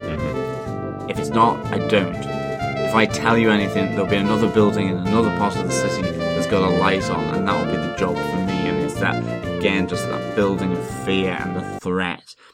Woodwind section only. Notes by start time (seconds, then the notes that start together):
Already playing: G4 F5
0.19 E5
1.16 A4 F5
2.13 G5
3.09 A4 F5
5.04 A4 F5
6.03 G4 C5
7.00 A4 F5
7.98 F4
8.96 F5
9.93 G4
10.90 F5